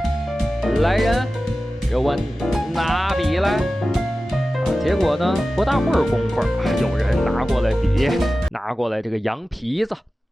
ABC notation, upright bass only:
X:1
M:4/4
L:1/8
Q:"Swing" 1/4=169
K:Bb
V:1 name="Upright bass" clef=bass
D,,2 B,,,2 G,,,2 A,,,2 | B,,,2 _C,,2 B,,,2 D,,2 | E,,2 (3F,, E,, _D,, _A,,2 B,,2 | C,2 E,,2 F,,2 C,,2 |
B,,, z A,,,2 B,,,2 C,,2 | F,,,2 A,,,2 G,,, z =B,,,2 |]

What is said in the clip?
来人，给我拿笔来。啊，结果呢，不大会儿功夫啊，有人拿过来笔，拿过来这个羊皮子。